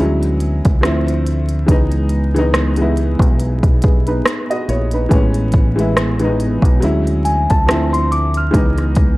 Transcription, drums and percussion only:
0.23 closed hi-hat
0.40 closed hi-hat
0.65 kick, closed hi-hat
0.83 finger snap, cross-stick, closed hi-hat
1.08 closed hi-hat
1.26 closed hi-hat
1.49 closed hi-hat
1.68 kick, closed hi-hat
1.92 closed hi-hat
2.09 closed hi-hat
2.36 closed hi-hat
2.54 finger snap, cross-stick, closed hi-hat
2.76 closed hi-hat
2.97 closed hi-hat
3.19 kick, closed hi-hat
3.40 closed hi-hat
3.63 kick, closed hi-hat
3.82 kick, closed hi-hat
4.07 closed hi-hat
4.25 finger snap, cross-stick, closed hi-hat
4.51 closed hi-hat
4.69 closed hi-hat
4.91 closed hi-hat
5.11 kick, closed hi-hat
5.34 closed hi-hat
5.52 kick, closed hi-hat
5.79 closed hi-hat
5.97 finger snap, cross-stick, closed hi-hat
6.19 closed hi-hat
6.40 closed hi-hat
6.62 kick, closed hi-hat
6.82 closed hi-hat
7.07 closed hi-hat
7.25 closed hi-hat
7.50 kick, closed hi-hat
7.69 finger snap, cross-stick, closed hi-hat
7.94 closed hi-hat
8.12 closed hi-hat
8.34 closed hi-hat
8.54 kick, closed hi-hat
8.78 cross-stick, closed hi-hat
8.95 kick, closed hi-hat

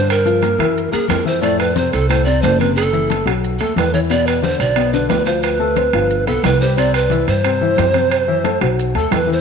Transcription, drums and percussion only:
0.09 high conga, high timbale, maracas
0.26 high conga, maracas
0.42 high conga, high timbale, low timbale, maracas
0.60 high conga, high timbale, maracas
0.76 high conga, maracas
0.93 high conga, high timbale, maracas
1.08 high conga, high timbale, low timbale, maracas
1.25 high conga, maracas
1.42 high conga, high timbale, maracas
1.59 high conga, high timbale
1.76 high conga, low timbale, maracas
1.93 high timbale, maracas
2.10 high conga, high timbale, maracas
2.27 high conga
2.43 high conga, high timbale, low timbale, maracas
2.60 high conga, high timbale, maracas
2.77 high timbale, maracas
2.94 high conga, maracas
3.10 high conga, high timbale, low timbale, maracas
3.27 high conga, high timbale, maracas
3.44 high conga, maracas
3.61 high conga, high timbale
3.77 high conga, high timbale, low timbale, maracas
3.93 high conga, maracas
4.10 high conga, high timbale, maracas
4.27 high conga, high timbale, maracas
4.44 high conga, low timbale, maracas
4.60 high timbale, maracas
4.76 high conga, high timbale, maracas
4.93 high conga, maracas
5.09 high conga, high timbale, low timbale, maracas
5.27 high timbale, maracas
5.43 high conga, high timbale, maracas
5.60 high conga
5.76 high conga, high timbale, low timbale, maracas
5.93 high conga, high timbale, maracas
6.10 high conga, maracas
6.27 high conga, high timbale
6.44 high conga, high timbale, low timbale, maracas
6.60 high conga, maracas
6.76 high conga, high timbale, maracas
6.93 high conga, high timbale, maracas
7.10 high conga, low timbale, maracas
7.28 high timbale, maracas
7.44 high conga, high timbale, maracas
7.60 high conga
7.77 high conga, high timbale, low timbale, maracas
7.94 high conga, high timbale, maracas
8.10 high conga, high timbale, maracas
8.27 high conga
8.45 high conga, high timbale, low timbale, maracas
8.61 high conga, high timbale, maracas
8.78 high conga, maracas
8.95 high conga, high timbale
9.12 high conga, high timbale, low timbale, maracas
9.28 high conga, maracas

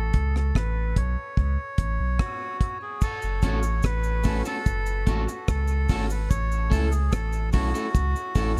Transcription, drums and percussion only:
0.14 kick, closed hi-hat
0.36 cross-stick
0.55 kick, cross-stick
0.96 kick, closed hi-hat
1.37 kick
1.78 kick, closed hi-hat
2.19 kick, cross-stick
2.61 kick, closed hi-hat
3.01 kick, crash, cabasa
3.22 cabasa
3.42 kick, closed hi-hat, cabasa
3.63 cabasa
3.83 kick, cross-stick, cabasa
4.03 cabasa
4.23 kick, open hi-hat, cabasa
4.45 cabasa
4.66 kick, hi-hat pedal, cabasa
4.86 cabasa
5.07 kick, closed hi-hat, cabasa
5.29 cabasa
5.48 kick, cross-stick, cabasa
5.67 cabasa
5.89 kick, open hi-hat, cabasa
6.10 cabasa
6.31 kick, hi-hat pedal, cabasa
6.52 cabasa
6.71 kick, open hi-hat, cabasa
6.92 cabasa
7.12 kick, cross-stick, hi-hat pedal, cabasa
7.33 cabasa
7.53 kick, open hi-hat, cabasa
7.75 cabasa
7.95 kick, hi-hat pedal, cabasa
8.16 cabasa
8.35 kick, open hi-hat, cabasa

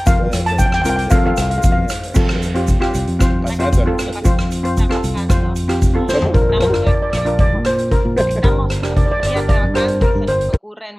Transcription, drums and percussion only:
0.06 kick, closed hi-hat, shaker
0.32 cross-stick, closed hi-hat, shaker
0.46 closed hi-hat
0.59 kick, closed hi-hat, shaker
0.72 cross-stick
0.85 closed hi-hat, shaker
0.99 closed hi-hat
1.10 kick, closed hi-hat, shaker
1.37 cross-stick, closed hi-hat, shaker
1.51 closed hi-hat
1.63 kick, closed hi-hat, shaker
1.89 cross-stick, closed hi-hat, shaker
2.03 closed hi-hat
2.15 kick, crash, shaker
2.29 cross-stick
2.42 closed hi-hat, shaker
2.56 closed hi-hat
2.68 kick, closed hi-hat, shaker
2.82 cross-stick
2.94 closed hi-hat, shaker
3.08 closed hi-hat
3.21 kick, cross-stick, closed hi-hat, shaker
3.47 closed hi-hat, shaker
3.60 closed hi-hat
3.72 kick, closed hi-hat, shaker
3.99 cross-stick, closed hi-hat, shaker
4.12 closed hi-hat
4.25 kick, closed hi-hat, shaker
4.39 cross-stick
4.51 closed hi-hat, shaker
4.65 closed hi-hat
4.77 kick, closed hi-hat, shaker
4.91 cross-stick
5.04 closed hi-hat, shaker
5.17 closed hi-hat
5.30 kick, cross-stick, closed hi-hat, shaker
5.56 closed hi-hat, shaker
5.69 cross-stick, closed hi-hat
5.82 kick, closed hi-hat, shaker
6.09 snare, shaker
6.22 floor tom
6.34 kick, closed hi-hat
6.61 cross-stick, closed hi-hat
6.74 cross-stick, closed hi-hat
6.87 kick, closed hi-hat
7.13 cross-stick, closed hi-hat
7.26 closed hi-hat
7.39 kick, closed hi-hat
7.65 cross-stick, closed hi-hat
7.78 closed hi-hat
7.91 kick, closed hi-hat
8.17 closed hi-hat
8.31 closed hi-hat
8.43 kick, closed hi-hat
8.70 cross-stick, closed hi-hat
8.83 cross-stick, closed hi-hat
8.96 kick, closed hi-hat
9.23 cross-stick, closed hi-hat
9.36 closed hi-hat
9.49 kick, closed hi-hat
9.75 cross-stick, closed hi-hat
9.88 closed hi-hat
10.01 kick, closed hi-hat
10.27 closed hi-hat
10.41 closed hi-hat
10.53 kick, closed hi-hat

